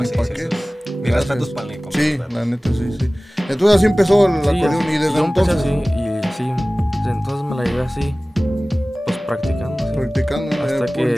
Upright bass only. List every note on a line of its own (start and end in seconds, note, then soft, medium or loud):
2.65 2.93 F#1 medium
3.72 4.00 A1 medium
4.08 4.36 C#2 medium
5.37 5.48 G1 medium
5.51 5.79 F#1 loud
6.57 6.86 A1 loud
6.93 7.21 G#1 medium
7.65 7.93 E1 medium
8.00 8.28 D#2 medium
8.36 8.64 D2 loud
9.43 9.71 F2 medium
9.79 10.07 A1 loud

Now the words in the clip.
ni sí, pa' sí, qué. es- Gracias. respetos para el Sí, la neta, sí, sí. Entonces así empezó el Sí, acordeón así. y desde yo entonces así y así. Entonces me la llevé así, pues practicando así. practicando en, Hasta eh, que-